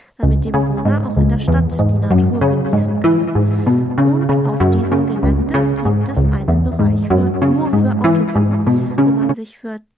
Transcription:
0.23 C#2
0.54 C#3
0.85 G#2
1.16 C#2
1.48 E2
1.79 G#2
2.10 F#2
2.41 C#3
2.73 G#2
3.04 E3
3.35 G#2
3.66 B2
3.98 C#3
4.29 C#3
4.60 F#2
4.91 C#3
5.23 C#2
5.54 C#3
5.85 G#2
6.17 C#2
6.48 E2
6.79 G#2
7.10 F#2
7.42 C#3
7.73 G#2
8.04 E3
8.35 G#2
8.67 B2
8.98 C#3
9.29 C#3

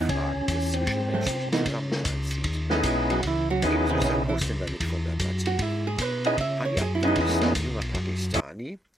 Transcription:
0.09 C#2 C#4, kick, ride
0.35 C#2
0.48 E2, kick, hi-hat pedal, ride
0.74 C4, ride
0.87 G#2, kick, ride
1.14 F#3 A3 C4
1.26 C3, kick, hi-hat pedal, ride
1.52 E3 B3 D#4, snare, ride
1.66 C#3, kick, ride
1.92 snare
2.05 C#2, kick, hi-hat pedal, ride
2.31 ride
2.44 D#2, kick, ride
2.70 A3 B3 C#4 D#4 E4 G#4 A4, snare
2.83 B1, kick, hi-hat pedal, ride
2.88 G#3 G#4
3.10 F#3 F#4, ride
3.23 C#2 E3, kick, ride
3.27 E4
3.50 F#3 F#4
3.62 D#2 D#3 B3 C#4 D#4 E4 G#4, kick, hi-hat pedal, ride
3.66 D#4
3.89 C3 C4
4.01 B1 C#3 C#4, kick, ride
4.29 E3 E4
4.41 C#2, kick, hi-hat pedal, ride
4.67 C#2, ride
4.80 E2, kick, ride
5.20 F#2, kick, hi-hat pedal, ride
5.46 F#4, ride
5.59 G#2 E4, kick, ride
5.87 G#4
5.98 B2 B4, kick, hi-hat pedal, ride
6.24 B3 C#4 D#4 E4 G#4 D#5, ride
6.37 C#3 E5, kick, ride
6.65 C#5
6.77 F#2, kick, hi-hat pedal, ride
6.81 G#4
6.95 E4
7.03 B3 C#4 D#4 E4 G#4, ride
7.08 D#4
7.16 E2, kick, ride
7.20 E4
7.29 snare
7.41 B3, snare, ride
7.55 D#2, kick, hi-hat pedal, ride
7.68 C#2
7.81 B1, ride
7.94 F#2, kick, ride
8.34 E2 A3 C#4 E4 F#4 G#4, kick, hi-hat pedal, ride

